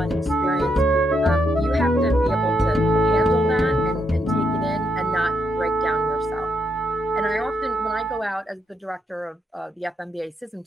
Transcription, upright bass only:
0.11 E2
0.26 D2
0.59 D2
0.76 D2
1.26 E2
1.60 B1
1.76 E2
2.10 B1
2.26 A1
2.59 A1
2.75 A1
3.26 E2
3.59 E2
3.75 A1
4.09 E2
4.26 A1

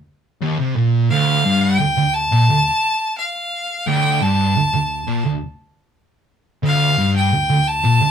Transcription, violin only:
1.10 F5
1.61 G5
2.14 A5
3.18 F5
3.86 G5
4.22 A5
6.66 F5
7.16 G5
7.68 A5

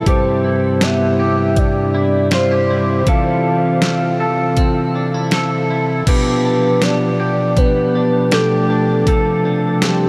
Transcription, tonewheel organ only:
Already playing: E4
0.06 G2 C3 G3 G4
3.08 E3 C4 A4
6.08 B2 F3 D4 G4
9.08 C3 A4

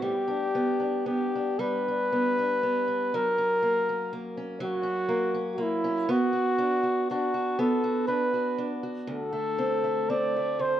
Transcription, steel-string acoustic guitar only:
Already playing: A2 B3 C4 E4
0.02 G3
0.28 D4
0.55 B3
0.80 D4
1.06 B3
1.35 D4
1.59 G3
1.88 D4
2.12 B3
2.39 D4
2.63 B3
2.88 D4
3.14 F#3
3.38 C#4
3.62 A#3
3.89 C#4
4.13 A#3
4.37 C#4
4.60 F#3
4.83 C#4
5.09 A#3
5.34 C#4
5.58 A#3
5.84 C#4
6.09 B3
6.33 F#4
6.58 D4
6.83 F#4
7.11 D4
7.34 F#4
7.59 B3
7.84 F#4
8.08 D4
8.34 F#4
8.58 D4
8.83 F#4
9.07 D2
9.33 A3
9.58 C4
9.84 A3
10.10 C4
10.36 A3
10.59 D2

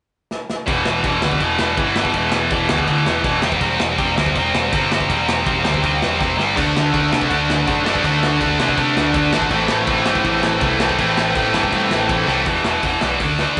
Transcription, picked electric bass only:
0.68 E1
0.86 E1
1.04 E1
1.22 D2
1.40 E1
1.59 E1
1.77 G1
2.14 E1
2.50 E1
2.69 D2
2.87 D2
3.06 E1
3.24 E1
3.43 E1
3.61 E1
3.80 E1
3.98 E1
4.17 D2
4.35 E1
4.55 E1
4.73 G1
5.10 E1
5.47 E1
5.67 D2
5.84 D2
6.02 E1
6.20 E1
6.39 G1
6.57 D2
6.76 D2
6.94 D2
7.12 C3
7.30 D2
7.49 D2
7.67 F#2
8.04 D2
8.41 D2
8.59 C3
8.78 C3
8.96 D2
9.15 D2
9.32 G#1
9.51 A1
9.70 A1
9.87 A1
10.07 G2
10.25 A1
10.43 A1
10.62 C2
10.99 A1
11.35 A1
11.54 G2
11.72 G2
11.90 A1
12.09 A1
12.27 C2
12.47 E1
12.64 E1
12.83 E1
13.02 B1
13.20 D2

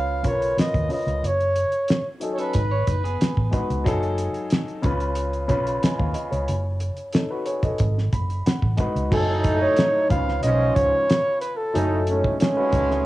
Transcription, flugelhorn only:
Already playing: F5
0.28 C#5
0.60 D#5
0.93 D#5
1.26 C#5
2.32 C#5
2.40 B4
9.13 A4
9.61 C#5
10.11 F5
10.43 D#5
10.75 C#5
11.41 B4
11.57 A4

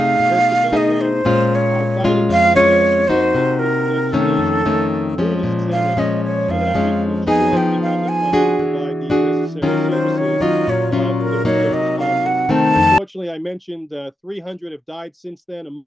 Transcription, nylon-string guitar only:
Already playing: C3 A3 D#4 G#4
0.20 B2
0.72 A3 D#4 G#4
1.25 A#2 G#3 C#4 F4
2.04 G#3 C#4 F4
2.29 F2
2.56 G#3 C#4 F4
3.09 A#3 D#4 F#4
3.35 C3
4.13 D#3 A3 C#4
4.38 F2
4.65 D#3 A3 C#4
5.18 F3 G#3 C#4
5.43 A#2
5.97 F3 G#3 C#4
6.48 F2
6.75 F3 G#3 C#4
7.27 B3 D#4 G#4
7.53 F3
8.33 D4 F#4 G#4
8.59 E3
9.10 D4 F#4 G#4
9.62 D#3 F#3 C#4 F4
10.41 F#3 C#4 F4
10.67 A#2
10.92 F#3 C#4 F4
11.45 F#3 A#3 D#4
11.71 C3
12.49 D#3 A3 C4
12.76 F2

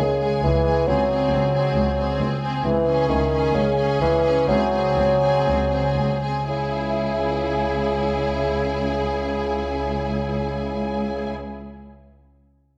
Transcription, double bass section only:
0.00 C#2
0.44 C#2
0.88 C#2
1.32 C#2
1.76 C#2
2.20 C#2
2.65 C#2
3.09 C#2
3.55 C#2
4.01 C#2
4.49 C#2
4.97 C#2
5.46 C#2
5.97 C#2
6.50 C#2

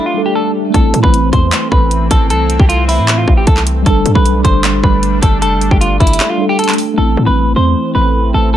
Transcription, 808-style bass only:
0.74 A1
0.94 A2
1.04 A1
1.33 E2
1.72 A1
2.11 A1
2.30 C2
2.59 C2
2.98 A2
3.28 A1
3.47 C2
3.86 G1
4.06 G2
4.15 B1
4.45 G1
4.83 G1
5.23 G1
5.42 F1
5.57 G1
5.71 G1
6.00 G1
6.98 A1
7.17 A2
7.27 A1
7.56 E2
7.95 A1
8.34 A1
8.54 C2

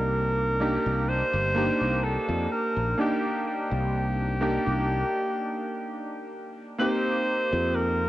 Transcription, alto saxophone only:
Already playing: A#4
1.09 C5
2.04 A4
2.52 A#4
3.00 G4
3.47 G4
6.80 C5
7.75 A#4

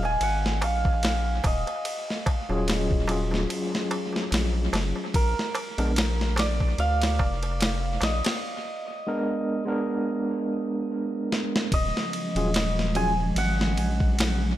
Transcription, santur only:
Already playing: D#5 F5
0.05 G#5
0.23 F#5
0.64 F5
1.46 D#5
5.15 A#4
6.39 D5
6.80 F5
8.03 D#5
11.74 D#5
12.96 G#5
13.38 F#5

